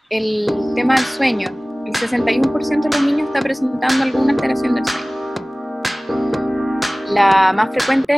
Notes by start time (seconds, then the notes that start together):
0.47 A#3 D4 D#4 G4, kick
0.97 kick, clap
1.46 kick
1.95 kick, clap
2.19 A#3 D4 D#4 G4
2.42 A#3 D4 D#4 G4, kick
2.92 kick, clap
3.41 kick
3.90 kick, clap
4.14 A#3 D4 D#4 G4
4.38 A#3 C4 D#4 G4, kick
4.88 kick, clap
5.36 kick
5.85 kick, clap
6.09 A#3 C4 D#4 G4
6.33 A#3 C4 D#4 G4, kick
6.83 kick, clap
7.31 kick
7.80 kick, clap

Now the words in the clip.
el tema del sueño el 61% de los niños está presentando alguna alteración del sueño. La más frecuente